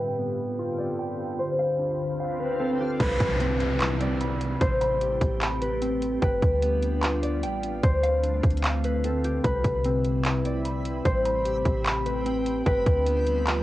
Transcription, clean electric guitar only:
0.00 0.98 G5 loud
0.18 0.78 B3 medium
0.59 1.39 F4 medium
0.79 1.39 B3 medium
0.99 1.39 G5 medium
1.59 2.19 F5 medium
1.79 3.00 D4 medium
2.20 2.99 F5 medium
2.60 3.00 C4 medium
3.00 4.20 B5 loud
3.41 3.99 C4 medium
3.81 4.61 E4 medium
4.01 4.61 C4 medium
4.21 4.61 B5 loud
4.81 5.40 B5 medium
5.01 6.22 G4 medium
5.41 6.21 B5 loud
5.82 6.22 C4 medium
6.22 7.42 G5 loud
6.62 7.22 B3 medium
7.03 7.83 F4 medium
7.23 7.83 B3 medium
7.43 7.83 G5 loud
8.03 8.63 F5 medium
8.23 9.44 D4 medium
8.64 9.44 F5 loud
9.04 9.44 C4 medium
9.44 10.64 B5 loud
9.86 10.44 C4 medium
10.25 11.05 E4 medium
10.45 11.05 C4 medium
10.65 11.05 B5 medium
11.26 11.84 B5 medium
11.45 12.66 G4 medium
11.85 12.66 B5 medium
12.26 12.66 C4 medium
12.66 13.63 G5 loud
13.07 13.63 B3 medium
13.48 13.63 F4 medium

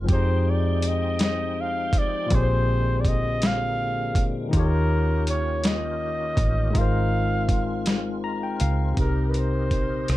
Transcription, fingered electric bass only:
0.10 1.93 F2 loud
1.93 2.27 B1 medium
2.31 4.16 A#1 loud
4.16 4.49 E2 medium
4.54 6.35 D#2 loud
6.38 6.71 A1 medium
6.76 8.57 G#1 medium
8.61 8.94 C#2 medium
8.97 9.71 C2 medium
9.71 10.05 A#1 medium
10.09 10.17 C2 medium

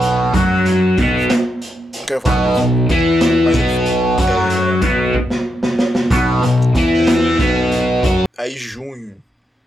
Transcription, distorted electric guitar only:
0.00 0.33 B2 medium
0.00 0.33 B3 loud
0.34 0.97 F#3 medium
0.34 0.97 F#4 medium
0.99 1.29 B2 medium
0.99 1.30 B3 medium
2.26 2.57 B2 medium
2.26 2.57 B3 loud
2.58 2.84 B2 medium
2.90 3.53 E3 medium
2.90 3.54 E4 loud
3.54 4.17 B2 medium
3.54 4.18 B3 loud
4.19 4.82 F#3 medium
4.19 4.82 F#4 medium
4.83 5.14 B2 medium
4.83 5.14 B3 medium
6.11 6.42 B2 medium
6.11 6.42 B3 medium
6.44 6.69 B2 medium
6.76 7.38 E3 medium
6.76 7.39 E4 loud
7.39 8.02 B2 medium
7.39 8.02 B3 loud
8.03 8.26 F#3 loud
8.03 8.26 F#4 medium

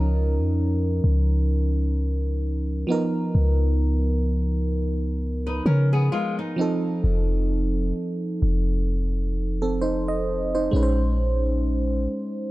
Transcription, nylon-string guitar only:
5.47 5.65 D#4 medium
5.47 5.65 B4 medium
5.66 5.92 C#4 medium
5.66 5.91 A#4 medium
5.93 6.11 B3 medium
5.93 6.11 G#4 medium
6.12 6.38 G#3 medium
6.12 6.37 F4 medium
6.39 6.83 D#4 medium

